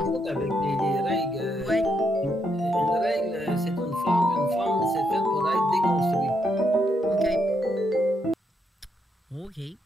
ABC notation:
X:1
M:4/4
L:1/8
Q:1/4=202
K:Ephr
V:1 name="Vibraphone"
z3 a2 g3 | z3 e g e _d z | z f a f d z3 | z2 c' _b =b d f a |
g _a =a b _d' a _b g | f g e d ^d G _B d | e d c B A c z2 |]
V:2 name="Upright piano"
[E,Ee]2 [G,GB] [G,GB]2 [G,GB]2 [E,Ee]- | [E,Ee] [G,GA]2 [E,Ee] [G,GA] [G,GA]2 [A,Ac] | [F,Ff]2 [A,Ac] [A,Ac]2 [A,Ac]2 [F,Ff]- | [F,Ff] [B,Bd]2 [F,Ff] [B,Bd] [B,Bd]2 [G,GA] |
[E,Ee]2 [G,GA] [G,GA]2 [G,GA]2 [F,Ff]- | [F,Ff] [A,Ac]2 [G,Gg] [B,B^d] [B,Bd]2 [G,GA] | [E,Ee] [G,GA]2 [G,GA]2 [G,GA]2 [E,Ee] |]